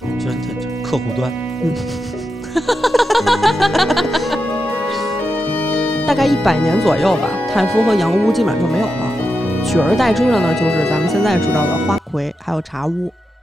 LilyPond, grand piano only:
\new Staff \with { instrumentName = "Grand piano" } { \time 3/4 \key b \major \tempo 4 = 61 b,,8 b'8 cis''8 b'8 fis'8 dis'8 | \key gis \minor gis,16 dis16 dis'16 gis'16 b'16 dis''16 b'16 gis'16 dis'16 dis16 dis'16 dis16 | b,,16 b,16 dis'16 gis'16 b'16 dis''16 b'16 gis'16 dis'16 b,16 dis'16 b,16 | b,,16 fis,16 dis'16 fis'16 b'16 dis''16 b'16 fis'16 dis'16 fis,16 dis'16 fis,16 | }